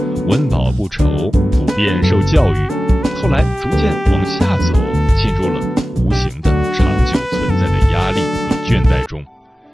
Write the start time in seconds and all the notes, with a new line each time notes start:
Already playing: D3 F#3 A3 B3
0.16 muted fingered electric bass stroke, closed hi-hat, high conga, shaker
0.31 muted fingered electric bass stroke, snare, closed hi-hat, shaker
0.50 B1, closed hi-hat, high conga, shaker
0.65 open hi-hat, low conga
0.84 closed hi-hat, shaker
0.99 D2 D3 F#3 A3 D4, kick, closed hi-hat, shaker
1.18 closed hi-hat, shaker
1.33 G2 D3 F#3 A3 B3, kick, closed hi-hat, muted conga, high conga, shaker
1.52 kick, snare, closed hi-hat, shaker
1.67 B4, snare, closed hi-hat, muted conga, shaker
1.86 D3 F#3 A3 B3, closed hi-hat, high conga, shaker
2.02 F#2 A4, closed hi-hat, muted conga, high conga, low conga
2.21 F#1, closed hi-hat, shaker
2.36 G1 F#4, kick, closed hi-hat, muted conga, shaker
2.55 closed hi-hat, shaker
2.69 D3 F#3 A3 C#4 A4, closed hi-hat, muted conga, shaker
2.88 muted fingered electric bass stroke, kick, closed hi-hat, high conga, shaker
3.03 B4, muted fingered electric bass stroke, snare, closed hi-hat, muted conga, shaker
3.23 B1, closed hi-hat, high conga, shaker
3.37 G4, kick, open hi-hat, muted conga, low conga
3.57 closed hi-hat, shaker
3.72 D2 D3 F#3 A3 B3, closed hi-hat, muted conga, shaker
3.91 closed hi-hat, shaker
4.05 G2 D3 F#3 A3 C#4, kick, closed hi-hat, high conga, shaker
4.25 snare, closed hi-hat, shaker
4.40 F#2 B4, snare, closed hi-hat, muted conga, shaker
4.59 E2 D3 F#3 A3 B3, closed hi-hat, high conga, shaker
4.74 A4, kick, closed hi-hat, muted conga, high conga, low conga, shaker
4.94 D2, closed hi-hat, shaker
5.09 G1, kick, closed hi-hat, muted conga, shaker
5.28 closed hi-hat, shaker
5.43 D3 F#3 A3 B3, closed hi-hat, shaker
5.61 muted fingered electric bass stroke, closed hi-hat, high conga, shaker
5.77 muted fingered electric bass stroke, snare, closed hi-hat, muted conga, shaker
5.96 B1, closed hi-hat, high conga, shaker
6.10 G4, open hi-hat, muted conga, low conga
6.30 closed hi-hat, shaker
6.44 D2 D3 F#3 A3 D4 F#4, kick, closed hi-hat, muted conga, shaker
6.64 closed hi-hat, shaker
6.79 G2 D3 F#3 A3 B3, kick, closed hi-hat, high conga, shaker
6.98 kick, closed hi-hat, shaker
7.13 B4, snare, closed hi-hat, muted conga, shaker
7.32 D3 F#3 A3 B3, closed hi-hat, high conga, shaker
7.48 F#2 A4, closed hi-hat, high conga, low conga
7.66 F#1, closed hi-hat, shaker
7.81 G1, kick, closed hi-hat, shaker
8.00 closed hi-hat, shaker
8.15 D3 F#3 A3 D4, closed hi-hat, muted conga, shaker
8.33 muted fingered electric bass stroke, closed hi-hat, high conga, shaker
8.49 muted fingered electric bass stroke, snare, closed hi-hat, muted conga, shaker
8.68 B1, closed hi-hat, high conga, shaker
8.84 A4, kick, open hi-hat, muted conga, low conga